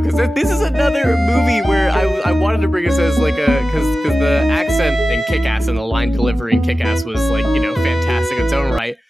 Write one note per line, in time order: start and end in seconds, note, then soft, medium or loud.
0.00 0.29 D#2 medium
0.13 0.32 D4 medium
0.43 0.90 A#1 medium
0.43 0.63 D4 medium
0.74 0.93 D#4 medium
0.74 1.06 D#5 medium
1.04 1.51 D#2 medium
1.04 1.24 C4 medium
1.04 1.65 F5 medium
1.35 1.54 D4 medium
1.64 2.12 A#1 medium
1.64 1.84 D#4 medium
1.64 1.96 G5 medium
1.95 2.14 G4 medium
1.95 2.55 D#5 medium
2.25 2.72 D#2 medium
2.25 2.44 D#4 medium
2.55 2.75 D#4 medium
2.85 3.33 C#2 medium
2.85 3.05 C#4 medium
2.85 3.50 C#5 medium
3.17 3.36 B3 medium
3.47 3.94 G#1 medium
3.47 3.66 B3 medium
3.47 4.11 B4 medium
3.77 3.97 D#4 medium
4.07 4.55 C#2 medium
4.07 4.27 C#4 medium
4.07 4.71 D#5 medium
4.38 4.57 D#4 medium
4.68 5.16 G#1 medium
4.68 4.88 E4 medium
4.68 5.61 E5 medium
4.98 5.18 G#4 medium
5.28 5.78 B1 medium
5.28 5.49 E4 medium
5.60 5.80 E4 medium
5.91 6.39 A1 loud
5.91 6.11 C#4 medium
6.22 6.42 B3 medium
6.52 7.01 E2 medium
6.52 6.72 B3 medium
6.84 7.03 E4 medium
6.84 6.98 B4 medium
7.14 7.63 A1 medium
7.14 7.34 C#4 medium
7.14 7.77 C#5 medium
7.44 7.65 D#4 medium
7.76 8.25 E2 medium
7.76 7.96 E4 medium
7.76 8.70 B4 medium
8.07 8.27 F#4 soft
8.38 8.78 A1 medium
8.38 8.58 E4 medium
8.69 8.78 E4 medium
8.69 8.78 C#5 medium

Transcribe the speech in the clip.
Because this is another movie where I, I wanted to bring this as like a because because the accent in Kick Ass and the line delivery in Kick Ass was like you know fantastic in its own right.